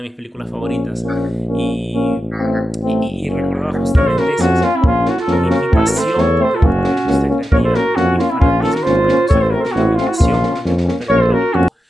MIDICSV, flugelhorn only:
0, 0, Header, 1, 2, 480
1, 0, Start_track
1, 0, Tempo, 446761
1, 403, Time_signature, 2, 2, 24, 8
1, 12551, End_track
2, 0, Start_track
2, 0, Title_t, "Flugelhorn"
2, 0, Program_c, 0, 56
2, 4261, Note_on_c, 0, 73, 94
2, 4371, Note_on_c, 0, 72, 86
2, 4387, Note_off_c, 0, 73, 0
2, 4497, Note_on_c, 0, 70, 86
2, 4513, Note_off_c, 0, 72, 0
2, 4734, Note_on_c, 0, 66, 86
2, 4750, Note_off_c, 0, 70, 0
2, 4979, Note_on_c, 0, 65, 80
2, 4995, Note_off_c, 0, 66, 0
2, 5109, Note_on_c, 0, 64, 58
2, 5125, Note_off_c, 0, 65, 0
2, 5212, Note_off_c, 0, 64, 0
2, 5225, Note_on_c, 0, 65, 89
2, 5468, Note_on_c, 0, 66, 71
2, 5484, Note_off_c, 0, 65, 0
2, 5579, Note_off_c, 0, 66, 0
2, 5588, Note_on_c, 0, 69, 68
2, 5708, Note_on_c, 0, 70, 85
2, 5724, Note_off_c, 0, 69, 0
2, 5743, Note_on_c, 0, 69, 66
2, 5759, Note_off_c, 0, 70, 0
2, 5852, Note_on_c, 0, 70, 87
2, 5868, Note_off_c, 0, 69, 0
2, 6174, Note_on_c, 0, 69, 92
2, 6191, Note_off_c, 0, 70, 0
2, 6314, Note_on_c, 0, 70, 76
2, 6330, Note_off_c, 0, 69, 0
2, 6424, Note_on_c, 0, 72, 88
2, 6440, Note_off_c, 0, 70, 0
2, 6661, Note_on_c, 0, 73, 85
2, 6677, Note_off_c, 0, 72, 0
2, 6901, Note_on_c, 0, 72, 86
2, 6917, Note_off_c, 0, 73, 0
2, 7042, Note_on_c, 0, 69, 52
2, 7058, Note_off_c, 0, 72, 0
2, 7144, Note_on_c, 0, 66, 80
2, 7160, Note_off_c, 0, 69, 0
2, 7848, Note_off_c, 0, 66, 0
2, 8090, Note_on_c, 0, 73, 90
2, 8142, Note_off_c, 0, 73, 0
2, 8208, Note_on_c, 0, 72, 80
2, 8322, Note_on_c, 0, 70, 92
2, 8338, Note_off_c, 0, 72, 0
2, 8548, Note_on_c, 0, 66, 83
2, 8564, Note_off_c, 0, 70, 0
2, 8769, Note_off_c, 0, 66, 0
2, 8769, Note_on_c, 0, 66, 60
2, 8792, Note_on_c, 0, 65, 83
2, 8809, Note_off_c, 0, 66, 0
2, 8918, Note_on_c, 0, 64, 62
2, 8934, Note_off_c, 0, 65, 0
2, 9011, Note_off_c, 0, 64, 0
2, 9017, Note_on_c, 0, 65, 88
2, 9251, Note_on_c, 0, 69, 79
2, 9267, Note_off_c, 0, 65, 0
2, 9376, Note_on_c, 0, 70, 64
2, 9392, Note_off_c, 0, 69, 0
2, 9483, Note_on_c, 0, 72, 90
2, 9499, Note_off_c, 0, 70, 0
2, 9967, Note_off_c, 0, 72, 0
2, 9973, Note_on_c, 0, 73, 100
2, 10108, Note_on_c, 0, 72, 79
2, 10124, Note_off_c, 0, 73, 0
2, 10213, Note_on_c, 0, 70, 79
2, 10229, Note_off_c, 0, 72, 0
2, 10313, Note_on_c, 0, 72, 71
2, 10329, Note_off_c, 0, 70, 0
2, 10331, Note_on_c, 0, 70, 78
2, 10348, Note_off_c, 0, 72, 0
2, 10442, Note_on_c, 0, 66, 70
2, 10458, Note_off_c, 0, 70, 0
2, 10690, Note_on_c, 0, 65, 81
2, 10706, Note_off_c, 0, 66, 0
2, 10819, Note_on_c, 0, 66, 59
2, 10836, Note_off_c, 0, 65, 0
2, 10917, Note_off_c, 0, 66, 0
2, 10924, Note_on_c, 0, 65, 81
2, 11388, Note_off_c, 0, 65, 0
2, 11912, Note_on_c, 0, 73, 113
2, 12034, Note_on_c, 0, 72, 93
2, 12050, Note_off_c, 0, 73, 0
2, 12167, Note_on_c, 0, 70, 100
2, 12184, Note_off_c, 0, 72, 0
2, 12392, Note_on_c, 0, 66, 84
2, 12408, Note_off_c, 0, 70, 0
2, 12551, Note_off_c, 0, 66, 0
2, 12551, End_track
0, 0, End_of_file